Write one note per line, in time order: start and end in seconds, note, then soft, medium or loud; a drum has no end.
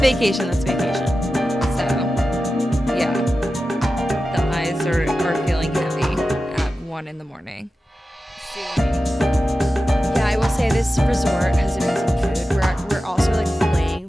0.00 0.52 C3 medium
0.00 4.34 C3 medium
0.00 0.52 A#3 medium
0.00 4.33 A#3 medium
0.00 0.52 D#4 medium
0.00 4.34 D#4 medium
0.00 0.53 D5 medium
0.00 4.34 D5 medium
0.00 0.53 F5 medium
0.12 high conga medium
0.12 shaker medium
0.25 high conga medium
0.25 shaker medium
0.40 cross-stick loud
0.40 shaker medium
0.52 kick medium
0.52 low conga medium
0.52 shaker medium
0.66 0.77 C3 medium
0.66 0.77 A#3 medium
0.66 0.77 D#4 medium
0.66 0.78 D5 medium
0.66 0.78 F5 medium
0.66 shaker medium
0.79 1.24 C3 medium
0.79 1.25 A#3 medium
0.79 1.25 D#4 medium
0.79 1.25 D5 medium
0.79 0.88 F5 medium
0.79 cross-stick medium
0.79 high conga medium
0.79 shaker medium
0.88 1.29 G5 medium
0.95 cross-stick medium
0.95 shaker soft
1.07 kick loud
1.07 shaker medium
1.22 high conga medium
1.22 shaker medium
1.34 1.68 C3 medium
1.34 1.68 A#3 medium
1.34 1.68 D#4 medium
1.34 1.69 D5 medium
1.34 1.69 G5 loud
1.34 cross-stick medium
1.34 high conga medium
1.34 shaker loud
1.50 shaker medium
1.62 kick loud
1.62 clap medium
1.62 low conga medium
1.62 shaker medium
1.77 2.09 C3 medium
1.77 2.10 A#3 medium
1.77 2.10 D#4 medium
1.77 2.10 D5 medium
1.77 2.11 F5 medium
1.77 high conga medium
1.77 shaker medium
1.89 cross-stick loud
1.89 low conga medium
1.89 shaker medium
2.16 2.72 C3 medium
2.16 2.72 A#3 medium
2.16 2.72 D#4 medium
2.16 2.73 D5 medium
2.16 2.73 F5 medium
2.16 kick loud
2.16 low conga medium
2.16 shaker medium
2.33 high conga medium
2.33 shaker medium
2.45 high conga medium
2.45 shaker medium
2.60 shaker medium
2.72 kick medium
2.72 low conga medium
2.72 shaker medium
2.87 2.97 C3 medium
2.87 2.97 A#3 medium
2.87 2.98 D#4 medium
2.87 2.98 D5 medium
2.87 2.98 F5 medium
2.87 shaker medium
2.99 3.45 C3 medium
2.99 3.45 A#3 medium
2.99 3.45 D#4 medium
2.99 3.45 D5 medium
2.99 3.46 F5 medium
2.99 high conga medium
2.99 shaker medium
3.15 cross-stick medium
3.15 shaker soft
3.27 kick loud
3.27 shaker medium
3.42 cross-stick medium
3.42 high conga medium
3.42 shaker medium
3.55 3.81 A#5 medium
3.55 high conga medium
3.55 shaker loud
3.70 cross-stick medium
3.70 shaker medium
3.82 3.97 D5 medium
3.82 3.96 G5 medium
3.82 3.97 A#5 medium
3.82 kick loud
3.82 clap medium
3.82 low conga medium
3.82 shaker medium
3.97 4.24 A#4 medium
3.97 4.09 F5 medium
3.97 4.24 G5 medium
3.97 high conga medium
3.97 shaker medium
4.09 4.36 D#5 medium
4.09 cross-stick loud
4.09 low conga medium
4.09 shaker medium
4.25 4.37 F5 medium
4.36 4.92 D#3 medium
4.36 6.56 D#3 medium
4.36 4.92 C#4 medium
4.36 6.56 C#4 medium
4.36 4.93 F#4 medium
4.36 6.56 F#4 medium
4.36 6.56 G#4 medium
4.36 4.93 G#4 medium
4.36 6.56 F5 medium
4.36 4.93 F5 medium
4.36 kick loud
4.36 low conga medium
4.36 shaker medium
4.53 high conga medium
4.53 shaker medium
4.65 high conga medium
4.65 shaker medium
4.80 cross-stick loud
4.80 shaker medium
4.92 kick medium
4.92 low conga medium
4.92 shaker medium
5.06 5.17 D#3 medium
5.06 5.17 C#4 medium
5.06 5.17 F#4 medium
5.06 5.18 G#4 medium
5.06 5.18 G#5 medium
5.06 shaker medium
5.19 5.65 D#3 medium
5.19 5.65 C#4 medium
5.19 5.65 F#4 medium
5.19 5.65 G#4 medium
5.19 5.66 F5 medium
5.19 cross-stick medium
5.19 high conga medium
5.19 shaker medium
5.35 cross-stick medium
5.35 shaker soft
5.47 kick loud
5.47 shaker medium
5.63 high conga medium
5.63 shaker medium
5.74 6.08 D#3 medium
5.74 6.08 C#4 medium
5.74 6.09 F#4 medium
5.74 6.09 G#4 medium
5.74 6.09 C5 loud
5.74 cross-stick medium
5.74 high conga medium
5.74 shaker loud
5.90 shaker medium
6.02 kick loud
6.02 clap medium
6.02 low conga medium
6.02 shaker medium
6.17 6.50 D#3 medium
6.17 6.50 C#4 medium
6.17 6.50 F#4 medium
6.17 6.51 G#4 medium
6.17 6.51 D#5 medium
6.17 high conga medium
6.17 shaker medium
6.30 cross-stick loud
6.30 low conga medium
6.30 shaker medium
6.58 kick loud
6.58 snare medium
7.68 reverse cymbal medium
8.77 9.17 C2 loud
8.77 9.11 C3 medium
8.77 9.11 A#3 medium
8.77 9.11 D#4 medium
8.77 9.12 D5 medium
8.77 9.12 F5 medium
8.77 kick loud
8.77 low conga medium
8.77 shaker medium
8.93 high conga medium
8.93 shaker medium
9.06 open hi-hat soft
9.06 high conga medium
9.06 shaker medium
9.20 9.57 C2 loud
9.20 9.75 C3 medium
9.20 9.75 A#3 medium
9.20 9.76 D#4 medium
9.20 9.76 D5 medium
9.20 9.76 G5 loud
9.20 cross-stick loud
9.20 shaker medium
9.33 kick medium
9.33 low conga medium
9.33 shaker medium
9.48 shaker medium
9.60 10.12 C2 loud
9.60 cross-stick medium
9.60 open hi-hat soft
9.60 high conga medium
9.60 shaker medium
9.76 cross-stick medium
9.76 shaker soft
9.87 10.76 C3 medium
9.87 10.76 A#3 medium
9.87 10.77 D#4 medium
9.87 10.77 D5 medium
9.87 10.77 G5 loud
9.87 kick loud
9.87 shaker medium
10.03 high conga medium
10.03 shaker medium
10.15 10.41 A#1 loud
10.15 cross-stick loud
10.15 open hi-hat medium
10.15 high conga medium
10.15 shaker loud
10.31 shaker medium
10.43 kick loud
10.43 clap medium
10.43 low conga medium
10.43 shaker medium
10.58 10.70 C2 medium
10.58 high conga medium
10.58 shaker medium
10.70 10.96 A#1 loud
10.70 cross-stick loud
10.70 open hi-hat medium
10.70 low conga medium
10.70 shaker medium
10.97 11.38 C2 loud
10.97 11.20 C3 medium
10.97 11.20 A#3 medium
10.97 11.21 D#4 medium
10.97 11.21 D5 medium
10.97 11.21 G5 medium
10.97 kick loud
10.97 low conga medium
10.97 shaker medium
11.13 high conga medium
11.13 shaker medium
11.25 11.70 C3 medium
11.25 11.71 A#3 medium
11.25 11.71 D#4 medium
11.25 11.71 D5 medium
11.25 11.71 F5 loud
11.25 open hi-hat soft
11.25 high conga medium
11.25 shaker medium
11.41 11.78 C2 loud
11.41 shaker medium
11.53 kick medium
11.53 low conga medium
11.53 shaker medium
11.68 shaker medium
11.79 12.69 C3 medium
11.79 12.69 A#3 medium
11.79 12.69 D#4 medium
11.79 12.70 D5 medium
11.79 11.88 E5 medium
11.79 open hi-hat medium
11.79 high conga medium
11.79 shaker medium
11.88 12.73 F5 loud
11.96 cross-stick medium
11.96 shaker soft
12.08 12.48 A#1 loud
12.08 kick loud
12.08 shaker medium
12.23 cross-stick medium
12.23 high conga medium
12.23 shaker medium
12.35 open hi-hat medium
12.35 high conga medium
12.35 shaker loud
12.50 12.62 C2 medium
12.50 cross-stick medium
12.50 shaker medium
12.63 kick loud
12.63 clap medium
12.63 low conga medium
12.63 shaker medium
12.78 high conga medium
12.78 shaker medium
12.90 cross-stick loud
12.90 open hi-hat medium
12.90 low conga medium
12.90 shaker medium
13.17 13.58 D#2 loud
13.17 13.51 D#3 medium
13.17 13.52 C#4 medium
13.17 13.52 F#4 medium
13.17 13.52 G#4 medium
13.17 13.52 F5 medium
13.17 kick loud
13.17 low conga medium
13.17 shaker medium
13.33 high conga medium
13.33 shaker medium
13.46 open hi-hat soft
13.46 high conga medium
13.46 shaker medium
13.60 13.98 D#2 medium
13.60 14.00 D#3 medium
13.60 14.00 C#4 medium
13.60 14.00 F#4 medium
13.60 14.00 G#4 medium
13.60 14.00 G#5 loud
13.60 cross-stick loud
13.60 shaker medium
13.73 kick medium
13.73 low conga medium
13.73 shaker medium
13.88 shaker medium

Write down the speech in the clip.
vacation. That's vacation. So, yeah, the eyes are are feeling heavy at one in the morning. Sue me. Yeah, I will say this resort has amazing food. We're we're also like laying